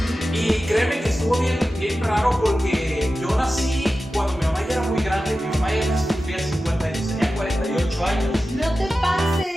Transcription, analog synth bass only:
0, 0, Header, 1, 2, 480
1, 0, Start_track
1, 0, Key_signature, 1, "minor"
1, 0, Tempo, 560748
1, 1863, Time_signature, 4, 2, 24, 8
1, 8079, End_track
2, 0, Start_track
2, 0, Title_t, "Analog synth bass"
2, 0, Program_c, 0, 38
2, 0, Note_on_c, 0, 40, 95
2, 130, Note_off_c, 0, 40, 0
2, 182, Note_on_c, 0, 40, 76
2, 371, Note_off_c, 0, 40, 0
2, 421, Note_on_c, 0, 40, 81
2, 611, Note_off_c, 0, 40, 0
2, 662, Note_on_c, 0, 40, 98
2, 757, Note_off_c, 0, 40, 0
2, 900, Note_on_c, 0, 40, 80
2, 996, Note_off_c, 0, 40, 0
2, 1023, Note_on_c, 0, 40, 75
2, 1117, Note_off_c, 0, 40, 0
2, 1142, Note_on_c, 0, 40, 98
2, 1331, Note_off_c, 0, 40, 0
2, 1380, Note_on_c, 0, 40, 100
2, 1570, Note_off_c, 0, 40, 0
2, 1622, Note_on_c, 0, 40, 81
2, 1811, Note_off_c, 0, 40, 0
2, 1861, Note_on_c, 0, 36, 96
2, 2050, Note_off_c, 0, 36, 0
2, 2101, Note_on_c, 0, 36, 81
2, 2291, Note_off_c, 0, 36, 0
2, 2342, Note_on_c, 0, 36, 81
2, 2531, Note_off_c, 0, 36, 0
2, 2581, Note_on_c, 0, 36, 92
2, 2676, Note_off_c, 0, 36, 0
2, 2823, Note_on_c, 0, 36, 83
2, 2917, Note_off_c, 0, 36, 0
2, 2943, Note_on_c, 0, 36, 80
2, 3037, Note_off_c, 0, 36, 0
2, 3062, Note_on_c, 0, 36, 103
2, 3251, Note_off_c, 0, 36, 0
2, 3303, Note_on_c, 0, 36, 97
2, 3492, Note_off_c, 0, 36, 0
2, 3539, Note_on_c, 0, 36, 78
2, 3730, Note_off_c, 0, 36, 0
2, 3782, Note_on_c, 0, 38, 100
2, 3971, Note_off_c, 0, 38, 0
2, 4021, Note_on_c, 0, 38, 83
2, 4210, Note_off_c, 0, 38, 0
2, 4262, Note_on_c, 0, 38, 86
2, 4451, Note_off_c, 0, 38, 0
2, 4499, Note_on_c, 0, 38, 95
2, 4595, Note_off_c, 0, 38, 0
2, 4742, Note_on_c, 0, 38, 88
2, 4836, Note_off_c, 0, 38, 0
2, 4861, Note_on_c, 0, 38, 78
2, 4956, Note_off_c, 0, 38, 0
2, 4983, Note_on_c, 0, 38, 100
2, 5171, Note_off_c, 0, 38, 0
2, 5222, Note_on_c, 0, 38, 103
2, 5411, Note_off_c, 0, 38, 0
2, 5461, Note_on_c, 0, 38, 79
2, 5651, Note_off_c, 0, 38, 0
2, 5702, Note_on_c, 0, 33, 101
2, 5891, Note_off_c, 0, 33, 0
2, 5941, Note_on_c, 0, 33, 80
2, 6131, Note_off_c, 0, 33, 0
2, 6182, Note_on_c, 0, 33, 84
2, 6371, Note_off_c, 0, 33, 0
2, 6421, Note_on_c, 0, 33, 97
2, 6516, Note_off_c, 0, 33, 0
2, 6662, Note_on_c, 0, 33, 87
2, 6757, Note_off_c, 0, 33, 0
2, 6780, Note_on_c, 0, 33, 81
2, 6876, Note_off_c, 0, 33, 0
2, 6901, Note_on_c, 0, 33, 76
2, 7090, Note_off_c, 0, 33, 0
2, 7142, Note_on_c, 0, 33, 84
2, 7331, Note_off_c, 0, 33, 0
2, 7380, Note_on_c, 0, 33, 97
2, 7570, Note_off_c, 0, 33, 0
2, 7623, Note_on_c, 0, 40, 96
2, 7812, Note_off_c, 0, 40, 0
2, 7861, Note_on_c, 0, 40, 82
2, 8051, Note_off_c, 0, 40, 0
2, 8079, End_track
0, 0, End_of_file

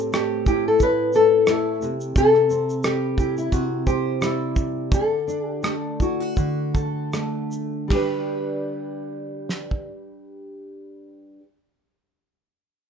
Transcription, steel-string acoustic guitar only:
0, 0, Header, 1, 2, 480
1, 0, Start_track
1, 0, Key_signature, 1, "major"
1, 0, Tempo, 679502
1, 1517, Time_signature, 4, 2, 24, 8
1, 2966, Tempo, 719424
1, 4406, Tempo, 769231
1, 5366, Tempo, 794702
1, 8385, End_track
2, 0, Start_track
2, 0, Title_t, "Steel-string acoustic guitar"
2, 0, Program_c, 0, 25
2, 0, Note_on_c, 0, 45, 71
2, 0, Note_on_c, 0, 60, 46
2, 88, Note_on_c, 0, 57, 57
2, 332, Note_on_c, 0, 64, 52
2, 562, Note_off_c, 0, 45, 0
2, 569, Note_on_c, 0, 45, 69
2, 809, Note_on_c, 0, 69, 54
2, 1038, Note_off_c, 0, 57, 0
2, 1047, Note_on_c, 0, 57, 55
2, 1281, Note_off_c, 0, 45, 0
2, 1287, Note_on_c, 0, 48, 65
2, 1334, Note_off_c, 0, 57, 0
2, 1334, Note_off_c, 0, 69, 0
2, 1515, Note_off_c, 0, 48, 0
2, 1523, Note_on_c, 0, 48, 71
2, 1765, Note_off_c, 0, 60, 0
2, 1767, Note_on_c, 0, 60, 47
2, 2007, Note_on_c, 0, 55, 54
2, 2242, Note_off_c, 0, 64, 0
2, 2245, Note_on_c, 0, 64, 53
2, 2479, Note_off_c, 0, 48, 0
2, 2487, Note_on_c, 0, 48, 65
2, 2730, Note_on_c, 0, 72, 54
2, 2965, Note_off_c, 0, 55, 0
2, 2973, Note_on_c, 0, 55, 56
2, 3445, Note_on_c, 0, 50, 66
2, 3491, Note_off_c, 0, 55, 0
2, 3492, Note_off_c, 0, 64, 0
2, 3492, Note_off_c, 0, 72, 0
2, 3493, Note_off_c, 0, 48, 0
2, 3494, Note_off_c, 0, 60, 0
2, 3683, Note_on_c, 0, 62, 45
2, 3920, Note_on_c, 0, 57, 52
2, 4166, Note_on_c, 0, 64, 50
2, 4303, Note_off_c, 0, 64, 0
2, 4303, Note_on_c, 0, 66, 41
2, 4410, Note_off_c, 0, 50, 0
2, 4413, Note_on_c, 0, 50, 64
2, 4645, Note_on_c, 0, 69, 51
2, 4881, Note_off_c, 0, 57, 0
2, 4888, Note_on_c, 0, 57, 53
2, 5353, Note_off_c, 0, 57, 0
2, 5356, Note_on_c, 0, 55, 63
2, 5369, Note_off_c, 0, 62, 0
2, 5372, Note_on_c, 0, 62, 65
2, 5384, Note_off_c, 0, 66, 0
2, 5386, Note_on_c, 0, 67, 65
2, 5394, Note_off_c, 0, 69, 0
2, 5396, Note_on_c, 0, 71, 66
2, 6557, Note_off_c, 0, 50, 0
2, 7470, Note_off_c, 0, 55, 0
2, 7486, Note_off_c, 0, 62, 0
2, 7500, Note_off_c, 0, 67, 0
2, 7510, Note_off_c, 0, 71, 0
2, 8385, End_track
0, 0, End_of_file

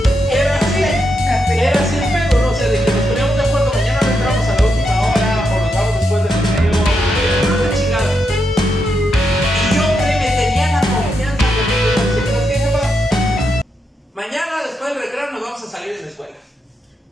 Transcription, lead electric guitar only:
0, 0, Header, 1, 2, 480
1, 0, Start_track
1, 0, Tempo, 567644
1, 40, Time_signature, 4, 2, 24, 8
1, 11515, End_track
2, 0, Start_track
2, 0, Title_t, "Lead electric guitar"
2, 0, Program_c, 0, 29
2, 50, Note_on_c, 0, 73, 84
2, 283, Note_on_c, 0, 76, 88
2, 292, Note_off_c, 0, 73, 0
2, 744, Note_off_c, 0, 76, 0
2, 747, Note_on_c, 0, 78, 98
2, 1432, Note_off_c, 0, 78, 0
2, 1432, Note_on_c, 0, 76, 98
2, 1709, Note_off_c, 0, 76, 0
2, 1709, Note_on_c, 0, 76, 107
2, 2189, Note_off_c, 0, 76, 0
2, 2192, Note_on_c, 0, 73, 86
2, 2664, Note_off_c, 0, 73, 0
2, 2674, Note_on_c, 0, 73, 88
2, 3152, Note_off_c, 0, 73, 0
2, 3156, Note_on_c, 0, 76, 88
2, 3620, Note_off_c, 0, 76, 0
2, 3630, Note_on_c, 0, 76, 93
2, 4082, Note_off_c, 0, 76, 0
2, 4105, Note_on_c, 0, 78, 83
2, 4353, Note_off_c, 0, 78, 0
2, 4357, Note_on_c, 0, 76, 73
2, 5527, Note_off_c, 0, 76, 0
2, 5829, Note_on_c, 0, 69, 74
2, 6055, Note_on_c, 0, 71, 75
2, 6063, Note_off_c, 0, 69, 0
2, 6527, Note_off_c, 0, 71, 0
2, 6530, Note_on_c, 0, 73, 73
2, 6774, Note_off_c, 0, 73, 0
2, 6777, Note_on_c, 0, 71, 85
2, 6994, Note_off_c, 0, 71, 0
2, 7014, Note_on_c, 0, 69, 80
2, 7513, Note_off_c, 0, 69, 0
2, 7513, Note_on_c, 0, 68, 80
2, 7738, Note_on_c, 0, 73, 86
2, 7751, Note_off_c, 0, 68, 0
2, 7978, Note_off_c, 0, 73, 0
2, 7983, Note_on_c, 0, 76, 86
2, 8454, Note_off_c, 0, 76, 0
2, 8457, Note_on_c, 0, 78, 88
2, 9377, Note_off_c, 0, 78, 0
2, 9657, Note_on_c, 0, 69, 78
2, 9874, Note_off_c, 0, 69, 0
2, 9895, Note_on_c, 0, 71, 84
2, 10303, Note_off_c, 0, 71, 0
2, 10313, Note_on_c, 0, 71, 70
2, 10368, Note_off_c, 0, 71, 0
2, 10383, Note_on_c, 0, 73, 85
2, 10820, Note_off_c, 0, 73, 0
2, 10859, Note_on_c, 0, 76, 85
2, 11089, Note_off_c, 0, 76, 0
2, 11093, Note_on_c, 0, 78, 97
2, 11311, Note_off_c, 0, 78, 0
2, 11320, Note_on_c, 0, 76, 97
2, 11515, Note_off_c, 0, 76, 0
2, 11515, End_track
0, 0, End_of_file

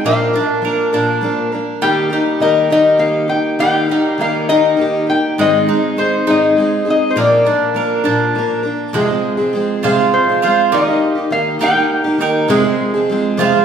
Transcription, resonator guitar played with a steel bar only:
0, 0, Header, 1, 2, 480
1, 0, Start_track
1, 0, Key_signature, -3, "major"
1, 0, Tempo, 592885
1, 49, Time_signature, 6, 3, 24, 8
1, 11044, End_track
2, 0, Start_track
2, 0, Title_t, "Resonator guitar played with a steel bar"
2, 0, Program_c, 0, 25
2, 51, Note_on_c, 0, 77, 68
2, 558, Note_off_c, 0, 77, 0
2, 1474, Note_on_c, 0, 79, 91
2, 1955, Note_on_c, 0, 75, 77
2, 1976, Note_off_c, 0, 79, 0
2, 2195, Note_off_c, 0, 75, 0
2, 2205, Note_on_c, 0, 75, 85
2, 2424, Note_on_c, 0, 77, 78
2, 2454, Note_off_c, 0, 75, 0
2, 2664, Note_off_c, 0, 77, 0
2, 2667, Note_on_c, 0, 79, 85
2, 2905, Note_off_c, 0, 79, 0
2, 2915, Note_on_c, 0, 79, 85
2, 3303, Note_off_c, 0, 79, 0
2, 3303, Note_on_c, 0, 77, 85
2, 3408, Note_off_c, 0, 77, 0
2, 3411, Note_on_c, 0, 77, 84
2, 3635, Note_on_c, 0, 75, 86
2, 3657, Note_off_c, 0, 77, 0
2, 4126, Note_on_c, 0, 79, 89
2, 4136, Note_off_c, 0, 75, 0
2, 4350, Note_off_c, 0, 79, 0
2, 4379, Note_on_c, 0, 75, 82
2, 4821, Note_off_c, 0, 75, 0
2, 4849, Note_on_c, 0, 72, 70
2, 5096, Note_off_c, 0, 72, 0
2, 5104, Note_on_c, 0, 75, 78
2, 5579, Note_off_c, 0, 75, 0
2, 5589, Note_on_c, 0, 75, 75
2, 5752, Note_on_c, 0, 72, 53
2, 5768, Note_off_c, 0, 75, 0
2, 5808, Note_off_c, 0, 72, 0
2, 5828, Note_on_c, 0, 74, 69
2, 6986, Note_off_c, 0, 74, 0
2, 8206, Note_on_c, 0, 72, 66
2, 8442, Note_off_c, 0, 72, 0
2, 8452, Note_on_c, 0, 72, 70
2, 8698, Note_off_c, 0, 72, 0
2, 8698, Note_on_c, 0, 75, 79
2, 9163, Note_off_c, 0, 75, 0
2, 9166, Note_on_c, 0, 77, 87
2, 9415, Note_off_c, 0, 77, 0
2, 9418, Note_on_c, 0, 79, 89
2, 9922, Note_off_c, 0, 79, 0
2, 11044, End_track
0, 0, End_of_file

